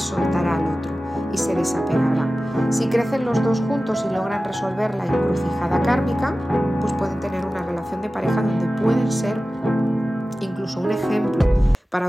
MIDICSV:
0, 0, Header, 1, 5, 480
1, 0, Start_track
1, 0, Tempo, 789474
1, 1176, Time_signature, 4, 2, 24, 8
1, 7144, End_track
2, 0, Start_track
2, 0, Title_t, "Felt piano"
2, 0, Program_c, 0, 0
2, 6939, Note_on_c, 0, 71, 85
2, 6992, Note_off_c, 0, 71, 0
2, 7144, End_track
3, 0, Start_track
3, 0, Title_t, "Felt piano"
3, 0, Program_c, 1, 0
3, 0, Control_c, 1, 64, 127
3, 0, Note_on_c, 1, 40, 81
3, 0, Note_on_c, 1, 49, 71
3, 0, Note_on_c, 1, 54, 63
3, 0, Note_on_c, 1, 56, 73
3, 0, Note_on_c, 1, 59, 83
3, 104, Note_off_c, 1, 40, 0
3, 104, Note_on_c, 1, 40, 76
3, 111, Note_off_c, 1, 49, 0
3, 111, Note_on_c, 1, 49, 60
3, 117, Note_off_c, 1, 54, 0
3, 117, Note_on_c, 1, 54, 60
3, 123, Note_off_c, 1, 56, 0
3, 123, Note_on_c, 1, 56, 62
3, 131, Note_on_c, 1, 61, 86
3, 687, Note_off_c, 1, 61, 0
3, 691, Note_off_c, 1, 56, 0
3, 696, Note_on_c, 1, 61, 50
3, 700, Note_on_c, 1, 56, 50
3, 823, Note_off_c, 1, 61, 0
3, 824, Note_off_c, 1, 56, 0
3, 841, Note_on_c, 1, 64, 64
3, 845, Note_off_c, 1, 59, 0
3, 845, Note_on_c, 1, 59, 58
3, 898, Note_off_c, 1, 40, 0
3, 902, Note_off_c, 1, 49, 0
3, 905, Note_off_c, 1, 54, 0
3, 937, Note_off_c, 1, 64, 0
3, 939, Note_off_c, 1, 59, 0
3, 944, Note_on_c, 1, 66, 63
3, 947, Note_on_c, 1, 61, 58
3, 1066, Note_off_c, 1, 66, 0
3, 1068, Note_off_c, 1, 61, 0
3, 1073, Note_on_c, 1, 68, 51
3, 1078, Note_on_c, 1, 63, 39
3, 1164, Note_on_c, 1, 48, 85
3, 1173, Note_on_c, 1, 52, 68
3, 1181, Note_on_c, 1, 57, 66
3, 1185, Control_c, 1, 64, 0
3, 1191, Note_on_c, 1, 60, 87
3, 1289, Control_c, 1, 64, 127
3, 1299, Note_off_c, 1, 68, 0
3, 1301, Note_off_c, 1, 63, 0
3, 1476, Note_off_c, 1, 48, 0
3, 1481, Note_off_c, 1, 52, 0
3, 1485, Note_off_c, 1, 57, 0
3, 1490, Note_off_c, 1, 60, 0
3, 1545, Note_on_c, 1, 48, 78
3, 1553, Note_on_c, 1, 52, 63
3, 1561, Note_on_c, 1, 57, 65
3, 1571, Note_on_c, 1, 60, 77
3, 1938, Note_off_c, 1, 48, 0
3, 1943, Note_off_c, 1, 52, 0
3, 1947, Note_off_c, 1, 57, 0
3, 1952, Note_off_c, 1, 60, 0
3, 2018, Note_on_c, 1, 48, 76
3, 2027, Note_on_c, 1, 52, 68
3, 2037, Note_on_c, 1, 57, 66
3, 2046, Note_on_c, 1, 60, 78
3, 2393, Note_on_c, 1, 76, 62
3, 2509, Note_off_c, 1, 76, 0
3, 2516, Note_on_c, 1, 78, 60
3, 2612, Note_off_c, 1, 78, 0
3, 2624, Note_on_c, 1, 80, 68
3, 2744, Note_off_c, 1, 80, 0
3, 2759, Note_on_c, 1, 80, 64
3, 2815, Note_off_c, 1, 48, 0
3, 2820, Note_off_c, 1, 52, 0
3, 2825, Note_off_c, 1, 57, 0
3, 2829, Note_off_c, 1, 60, 0
3, 3077, Note_off_c, 1, 80, 0
3, 3093, Note_on_c, 1, 40, 79
3, 3098, Note_on_c, 1, 49, 67
3, 3104, Control_c, 1, 64, 0
3, 3106, Note_on_c, 1, 54, 71
3, 3113, Note_on_c, 1, 56, 66
3, 3121, Note_on_c, 1, 59, 97
3, 3229, Control_c, 1, 64, 127
3, 3401, Note_off_c, 1, 40, 0
3, 3404, Note_off_c, 1, 49, 0
3, 3408, Note_off_c, 1, 54, 0
3, 3411, Note_off_c, 1, 56, 0
3, 3415, Note_off_c, 1, 59, 0
3, 3470, Note_on_c, 1, 40, 76
3, 3476, Note_on_c, 1, 49, 61
3, 3484, Note_on_c, 1, 54, 67
3, 3490, Note_on_c, 1, 56, 71
3, 3497, Note_on_c, 1, 59, 64
3, 3518, Note_off_c, 1, 59, 0
3, 3536, Note_on_c, 1, 61, 89
3, 3861, Note_off_c, 1, 40, 0
3, 3864, Note_off_c, 1, 49, 0
3, 3868, Note_off_c, 1, 54, 0
3, 3871, Note_off_c, 1, 56, 0
3, 3894, Note_off_c, 1, 61, 0
3, 3949, Note_on_c, 1, 40, 77
3, 3954, Note_on_c, 1, 49, 67
3, 3962, Note_on_c, 1, 54, 55
3, 3969, Note_on_c, 1, 56, 66
3, 3976, Note_on_c, 1, 59, 83
3, 4741, Note_off_c, 1, 40, 0
3, 4743, Note_off_c, 1, 49, 0
3, 4747, Note_off_c, 1, 54, 0
3, 4751, Note_off_c, 1, 56, 0
3, 4754, Note_off_c, 1, 59, 0
3, 5007, Note_on_c, 1, 48, 83
3, 5016, Note_on_c, 1, 52, 76
3, 5023, Control_c, 1, 64, 0
3, 5025, Note_on_c, 1, 57, 69
3, 5035, Note_on_c, 1, 60, 88
3, 5140, Control_c, 1, 64, 127
3, 5318, Note_off_c, 1, 48, 0
3, 5323, Note_off_c, 1, 52, 0
3, 5327, Note_off_c, 1, 57, 0
3, 5332, Note_off_c, 1, 60, 0
3, 5368, Note_on_c, 1, 48, 74
3, 5377, Note_on_c, 1, 52, 69
3, 5387, Note_on_c, 1, 57, 67
3, 5396, Note_on_c, 1, 60, 78
3, 5770, Note_off_c, 1, 48, 0
3, 5775, Note_off_c, 1, 52, 0
3, 5779, Note_off_c, 1, 57, 0
3, 5784, Note_off_c, 1, 60, 0
3, 5852, Note_on_c, 1, 48, 63
3, 5861, Note_on_c, 1, 52, 70
3, 5870, Note_on_c, 1, 57, 69
3, 5878, Note_on_c, 1, 60, 77
3, 6461, Note_off_c, 1, 60, 0
3, 6592, Note_on_c, 1, 68, 55
3, 6596, Note_on_c, 1, 63, 52
3, 6652, Note_off_c, 1, 48, 0
3, 6657, Note_off_c, 1, 52, 0
3, 6661, Note_off_c, 1, 57, 0
3, 6692, Note_off_c, 1, 68, 0
3, 6694, Note_off_c, 1, 63, 0
3, 6703, Note_on_c, 1, 66, 60
3, 6706, Note_on_c, 1, 60, 62
3, 6826, Note_off_c, 1, 66, 0
3, 6827, Note_off_c, 1, 60, 0
3, 6832, Note_on_c, 1, 64, 51
3, 6835, Note_on_c, 1, 59, 45
3, 6935, Note_on_c, 1, 49, 73
3, 6942, Control_c, 1, 64, 0
3, 6943, Note_on_c, 1, 54, 72
3, 6953, Note_off_c, 1, 59, 0
3, 6953, Note_on_c, 1, 56, 70
3, 6962, Note_on_c, 1, 59, 80
3, 7052, Control_c, 1, 64, 127
3, 7059, Note_off_c, 1, 64, 0
3, 7140, Note_off_c, 1, 49, 0
3, 7144, Note_off_c, 1, 54, 0
3, 7144, Note_off_c, 1, 56, 0
3, 7144, Note_off_c, 1, 59, 0
3, 7144, End_track
4, 0, Start_track
4, 0, Title_t, "Sub bass"
4, 0, Program_c, 2, 38
4, 6938, Note_on_c, 2, 28, 109
4, 7144, Note_off_c, 2, 28, 0
4, 7144, End_track
5, 0, Start_track
5, 0, Title_t, "Drums"
5, 6934, Note_on_c, 9, 36, 120
5, 6934, Note_on_c, 9, 42, 77
5, 6995, Note_off_c, 9, 36, 0
5, 6995, Note_off_c, 9, 42, 0
5, 7144, End_track
0, 0, End_of_file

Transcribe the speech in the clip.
soltará al otro y se desapegará. Si crecen los dos juntos y logran resolver la encrucijada kármica, pues pueden tener una relación de pareja donde pueden ser incluso un ejemplo para